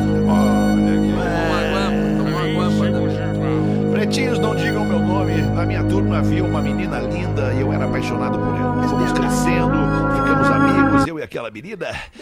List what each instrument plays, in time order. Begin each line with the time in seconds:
Already playing: synth drone G#1 G#2, ambient pad G#3 D#4 A#4, synth texture F#5
7.74 synth drone G#1 G#2, duduk B3
7.78 synth texture G#5
9.70 duduk C#4